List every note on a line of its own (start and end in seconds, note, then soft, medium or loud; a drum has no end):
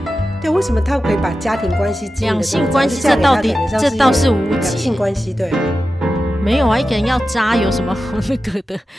0.00 0.46 E3 medium
0.00 0.46 G3 medium
0.00 0.47 B3 medium
0.00 0.47 D4 medium
0.00 muted upright bass stroke soft
0.06 0.51 E5 loud
0.18 0.67 G2 medium
0.55 1.15 B4 medium
0.68 1.17 D2 medium
1.04 1.66 E3 medium
1.04 1.66 G3 medium
1.04 1.66 B3 medium
1.04 1.67 D4 medium
1.18 1.67 E2 medium
1.55 1.69 E5 medium
1.67 2.16 F2 medium
1.72 2.17 F5 medium
2.17 2.66 G2 medium
2.23 3.00 C5 medium
2.53 2.99 E3 medium
2.53 3.00 G3 medium
2.53 3.00 A3 medium
2.53 3.00 C4 medium
2.68 3.16 E2 medium
3.04 3.17 D#3 medium
3.04 3.17 G3 medium
3.04 3.18 A3 medium
3.04 3.18 D#4 medium
3.17 3.66 F2 medium
3.23 3.54 G5 medium
3.55 4.00 A5 loud
3.67 4.16 G2 medium
4.03 4.49 D#3 medium
4.03 4.49 G3 medium
4.03 4.49 A3 medium
4.03 4.49 C4 medium
4.03 4.57 F5 medium
4.16 4.65 F2 medium
4.50 4.65 D3 medium
4.50 4.66 F3 medium
4.50 4.66 A3 medium
4.50 4.66 C4 medium
4.66 5.15 A#2 medium
5.16 5.48 A2 medium
5.49 5.66 D3 medium
5.49 5.66 F3 medium
5.49 5.66 A3 medium
5.49 muted upright bass stroke soft
5.54 5.67 C4 loud
5.65 6.15 F2 medium
6.01 6.64 E3 medium
6.01 6.64 F#3 medium
6.01 6.64 A3 medium
6.01 6.64 C4 medium
6.15 6.65 D2 medium
6.52 6.67 E5 medium
6.66 7.15 C2 loud
6.71 7.02 D5 medium
7.04 7.18 C#5 medium
7.15 7.64 D2 loud
7.20 8.14 C5 medium
7.51 8.13 F3 medium
7.51 8.14 A3 medium
7.51 8.14 A#3 medium
7.51 8.15 C4 medium
7.66 8.15 G1 medium
8.15 8.52 A1 medium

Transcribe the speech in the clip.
对，为什么他可以把家庭关系、两性关系这到底这倒是无解。两性关系对，没有啊，一个人要渣有什么好那个的？